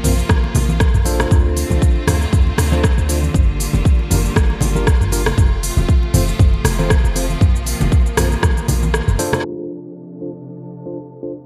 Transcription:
Already playing: C3 F3 A#3 F4
0.04 A#1 C4 F4 A#4 C5, mid tom, open hi-hat, high conga, low conga, shaker
0.19 muted conga, shaker
0.29 A#1, kick, cross-stick, high conga, shaker
0.44 muted conga
0.55 A#1, open hi-hat, high conga, low conga, shaker
0.68 muted conga, high conga, shaker
0.80 kick, cross-stick, shaker
0.94 A#1, mid tom, shaker
1.05 D4 F4 A4 C5, open hi-hat, muted conga, shaker
1.20 cross-stick, low conga, shaker
1.31 D2 D3 A3 C4 F4, kick, mid tom, muted conga, shaker
1.57 open hi-hat, muted conga, shaker
1.70 C2, high conga, low conga, shaker
1.82 kick, shaker
1.96 muted conga
2.07 D2 D4 F4 A4 C5, cross-stick, mid tom, open hi-hat, high conga, low conga, shaker
2.21 muted conga, shaker
2.33 D2, kick, mid tom, high conga, shaker
2.47 muted conga
2.58 D2, cross-stick, open hi-hat, low conga, shaker
2.72 D4 F4 A4 C5, muted conga, high conga, shaker
2.84 kick, cross-stick, shaker
2.98 D2, shaker
3.09 D4 F4 A4 C5, open hi-hat, muted conga, shaker
3.23 high conga, shaker
3.34 G1 G3 A#3 F4, kick, mid tom, muted conga, shaker
3.60 open hi-hat, muted conga, shaker
3.73 F1, high conga, low conga, shaker
3.85 kick, shaker
3.99 muted conga
4.11 G1 D4 F4 G4 A#4, mid tom, open hi-hat, high conga, low conga, shaker
4.25 muted conga, shaker
4.36 G1, kick, cross-stick, high conga, shaker
4.50 muted conga
4.61 G1, open hi-hat, high conga, low conga, shaker
4.75 D4 F4 G4 A#4, muted conga, high conga, shaker
4.87 kick, cross-stick, shaker
5.01 G1, mid tom, shaker
5.12 D4 F4 G4 A#4, open hi-hat, muted conga, shaker
5.26 cross-stick, low conga, shaker
5.38 F1 C3 F3 A3, kick, mid tom, muted conga, shaker
5.63 open hi-hat, muted conga, shaker
5.77 D1, high conga, low conga, shaker
5.89 kick, shaker
6.03 muted conga
6.14 F1 C4 F4 A4 C5, mid tom, open hi-hat, high conga, low conga, shaker
6.28 muted conga, shaker
6.39 F1, kick, mid tom, high conga, shaker
6.54 muted conga
6.65 F1, cross-stick, open hi-hat, low conga, shaker
6.78 C4 F4 A4 C5, muted conga, high conga, shaker
6.90 kick, cross-stick, shaker
7.04 F1, shaker
7.15 C4 F4 A4 C5, open hi-hat, muted conga, shaker
7.30 high conga, shaker
7.41 A#1 A#3, kick, mid tom, muted conga, shaker
7.56 shaker
7.66 open hi-hat, muted conga, shaker
7.81 F1, high conga, low conga, shaker
7.92 kick, shaker
8.06 muted conga, shaker
8.17 A#1 C4 F4 A#4 C5, cross-stick, mid tom, open hi-hat, high conga, low conga, shaker
8.32 muted conga, shaker
8.43 A#1, kick, cross-stick, high conga, shaker
8.57 muted conga, shaker
8.68 A#1, open hi-hat, high conga, low conga, shaker
8.82 muted conga, high conga, shaker
8.94 cross-stick, shaker
9.08 F1, mid tom, shaker
9.19 D4 F4 A4 C5, open hi-hat, muted conga, shaker
9.32 cross-stick, low conga, shaker
9.45 C3 F3 D4 A4, crash
10.21 D4 F4 A4 C5
10.86 D4 F4 A4 C5
11.23 D4 F4 A4 C5

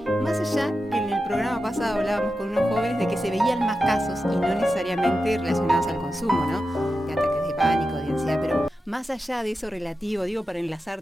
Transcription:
0.06 G#2 C5
0.27 D#5
0.52 C4 D#4 G#4
0.92 G#5
1.12 G5
1.32 C2 F5
1.76 G#3 D#4 G#4
1.96 D#5
2.17 C5
2.56 A#1 C#5
2.76 F5
2.99 F3 C#4 A#4
3.40 A#5
3.61 G#5
3.81 C#2 G5
4.24 F3 C#4 A#4
4.43 F5
4.62 C#5
4.98 G5
5.03 F2 F5
5.49 F3 C4 G#4
5.69 A#5
6.29 F2 B5
6.75 D3 D4 G4
7.17 D5
7.60 D#2 G5
8.07 D#3 C4 G4
8.28 D#5
8.51 F2 D3 C4 G#4 D5

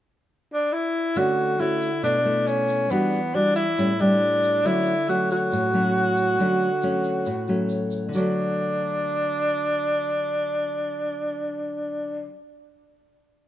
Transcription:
0.53 D4
0.73 E4
1.15 D3 A3 C#4 F#4, shaker
1.38 shaker
1.59 A3 C#4 E4 F#4, shaker
1.81 shaker
2.03 B2 A3 D4 E4, shaker
2.25 A3 E4, shaker
2.47 C#4, shaker
2.69 shaker
2.90 E3 G3 B3 D4 F#4, shaker
3.12 shaker
3.34 G3 D4 F#4
3.56 E4, shaker
3.78 A2 G3 C#4 E4, shaker
3.99 G3 D4 E4, shaker
4.43 shaker
4.65 D3 F#3 A3 C#4 E4, shaker
4.86 shaker
5.08 F#3 A3 C#4 F#4, shaker
5.30 F#4, shaker
5.52 A2, shaker
5.73 F#3 A3 C#4, shaker
6.17 shaker
6.39 D3 F#3 A3 C#4, shaker
6.61 shaker
6.82 F#3 A3 C#4, shaker
7.04 shaker
7.26 A2, shaker
7.48 F#3 A3 C#4, shaker
7.69 shaker
7.91 shaker
8.09 D3
8.13 F#3 D4, shaker
8.19 A3

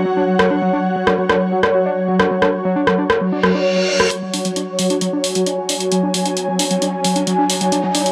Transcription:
Already playing: F#3 F#4 C#5 F#5
0.05 F#3
0.17 D4
0.39 F#3, cross-stick
0.50 D4
0.62 F#3
0.73 D4
0.96 F#3
1.07 D4, cross-stick
1.18 F#3
1.29 D4, cross-stick
1.52 F#3
1.63 D4, cross-stick
1.74 F#3
1.86 D4
2.08 F#3
2.20 D4, cross-stick
2.31 F#3
2.42 D4, cross-stick
2.65 F#3
2.76 D4
2.87 F#3, cross-stick
2.98 D4
3.10 cross-stick
3.21 F#3, reverse cymbal
3.32 D4
3.43 F#3, cross-stick
3.55 D4
3.77 F#3
3.89 D4
4.00 F#3, cross-stick
4.11 F#3, closed hi-hat, riser
4.22 F#3
4.34 D4, open hi-hat
4.45 F#3, closed hi-hat
4.56 D4, closed hi-hat
4.79 F#3 G#5, open hi-hat
4.90 D4, closed hi-hat
5.01 F#3, closed hi-hat
5.13 D4
5.24 open hi-hat
5.35 F#3, closed hi-hat
5.46 D4, closed hi-hat
5.58 F#3
5.69 D4, open hi-hat
5.80 closed hi-hat
5.92 F#3, closed hi-hat
6.03 D4
6.14 F#3, open hi-hat
6.26 D4, closed hi-hat
6.37 closed hi-hat
6.48 F#3
6.59 D4, open hi-hat
6.71 F#3, closed hi-hat
6.82 D4, closed hi-hat
7.04 F#3, open hi-hat
7.16 D4, closed hi-hat
7.27 F#3, closed hi-hat
7.38 D4
7.50 open hi-hat
7.61 F#3, closed hi-hat
7.72 D4, closed hi-hat
7.83 F#3
7.95 D4, open hi-hat
8.06 closed hi-hat

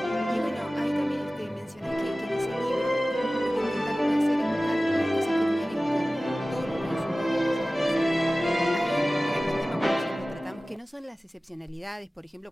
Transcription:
0.03 F1 F2 A3 F4 C5 D5 F5
0.38 E4 E5
0.48 G1 G2 G3 D4 B4 D5
0.93 G2
1.15 B2
1.37 A2
1.59 G2
1.80 C2 C3 E3 E4 G4 E5
1.92 G3 E4 C5
2.03 E3 G4 E5
2.14 G3 E4 C5
2.25 C2 C3 E3 G4 E5 G5
2.34 G3 E4 C5
2.46 E3 G4 B4 E5 B5
2.57 G3 E4 C5
2.68 C2 C3 E3 G4 C5 E5 C6
2.78 G3 E4 C5
2.90 E3 G4 E5
3.00 G3 E4 C5
3.12 G1 G2 B3 G4 B4 B5
3.23 G3 B4 D5
3.34 B3 G4 B4
3.45 G3 B4 D5
3.55 G1 G2 B3 G4 A4 B4 A5
3.66 G3 B4 D5
3.77 B3 G4 B4
3.87 G3 B4 D5
3.97 G1 G2 B3 D4 G4 B4 D5
4.08 G3 B4 D5
4.19 B3 G4 B4
4.30 G3 B4 D5
4.38 A1 A2 A3 E4 A4 E5
4.51 C4 A4 C5
4.62 A3 E4 A4
4.73 C4 A4 C5
4.83 G1 G2 G3 E4 E5
4.95 C4 G4 C5
5.03 G3 E4 G4 E5 G5
5.15 C4 G4 C5
5.22 E4 A4
5.26 G1 G2 G3 E4 F4 E5
5.35 A3 G4 B4
5.47 G3 F4 A4
5.57 A3 D4 G4 B4 D5
5.61 D4
5.69 C2 C3 E3 D4 E4 D5 E5
5.80 C3 G3 G4 C5
5.88 C3
5.94 C3 E3 E4 E5
6.04 C3 G3 G4 C5
6.11 C3
6.16 C2 C3 E3 C4 E4 C5 A5
6.27 C3 G3 G4
6.35 C3
6.40 C3 E3 E4 G5
6.51 C3 G3 G4
6.58 C3
6.63 C2 C3 E3 E4 E5
6.67 C3
6.74 C3 G3 G4
6.83 C3 E3 E4 D5
6.90 C3
6.98 C3 G3 G4
7.08 C2 C3 G3 E4 C5
7.74 D3 D5
7.96 E3 G3 E4 C5 E5
8.40 C3 F3 G3 F4 B4 F5
8.49 C3
8.57 C3
8.64 C3
8.72 C3
8.80 C3
8.85 C3 D3 G3 F4 B4 D5
8.96 C3
9.04 C3
9.12 C3
9.21 C3
9.30 C3
9.35 C3 G4
9.46 C3
9.55 C3
9.64 C3
9.73 C3
9.82 C2 C3 G3 C4 E4 C5 E5

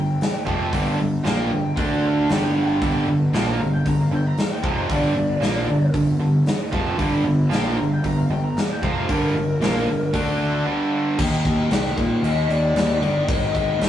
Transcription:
Already playing: G1 G2 D3 G5
0.21 snare, open hi-hat
0.46 F1 F2 C3 F3, kick
0.71 G1 G2 D3 G3, kick, open hi-hat
0.99 G1 G2 D3
1.24 A#1 A#2 F3 A#3 G5, snare, open hi-hat
1.51 G1 G2 D3
1.76 D2 D3 A3 D4 C6, kick, open hi-hat
2.05 F5
2.29 G1 G2 D3 G3 G5, snare, open hi-hat
2.56 G5
2.81 G1 G2 D3 G3, kick, open hi-hat
3.07 G1 G2 D3
3.33 A#1 A#2 F3 A#3 G5, snare, open hi-hat
3.47 A#5
3.59 G1 G2 D3 F5
3.73 G5
3.86 G1 G2 D3 A#5, kick, open hi-hat
4.00 F5
4.12 G1 G2 D3 G5
4.26 A#5
4.38 F5, snare, open hi-hat
4.53 G5
4.62 F1 F2 C3 F3, kick
4.67 A#5
4.80 F5
4.89 G1 G2 D3 G3, kick, open hi-hat
4.93 D5
5.15 G1 G2 D3
5.41 A#1 A#2 F3 A#3, snare, open hi-hat
5.67 G1 G2 D3
5.94 G1 G2 D3, kick, open hi-hat
6.19 G1 G2 D3
6.46 snare, open hi-hat
6.72 F1 F2 C3 F3, kick
6.98 G1 G2 D3 G3, kick, open hi-hat
7.24 G1 G2 D3
7.51 A#1 A#2 F3 A#3 G5, snare, open hi-hat
7.67 A#5
7.79 G1 G2 D3 F5
7.93 G5
8.04 G1 G2 D3 A#5, kick, open hi-hat
8.18 F5
8.30 G1 G2 D3 G5
8.44 A#5
8.57 F5, snare, open hi-hat
8.72 G5
8.82 F1 F2 C3 F3 A#5, kick
8.98 F5
9.07 G1 G2 D3 G3, kick, open hi-hat
9.13 A#4
9.35 G1 G2 D3
9.60 A#1 A#2 F3 A#3, snare, open hi-hat
9.86 G1 G2 D3
10.13 D2 D3 A3 D4, kick, open hi-hat
10.66 G2 D3 G3
11.16 D#2 D#3 A#3 D#4 G5, kick, crash
11.45 D#2, kick, crash
11.70 C2 G5, snare, crash
11.86 snare
11.97 A#2 F5, kick, crash
12.22 D#2 D#5, crash
12.49 D#2 D5, crash
12.74 D#2, snare, crash
13.00 G1 A#3 D#4 D5, crash
13.05 D#3
13.25 G#1 G#2 D#5, kick, crash
13.30 D#3 G#3
13.53 D#5, kick, crash
13.79 G#1 C5, snare, crash

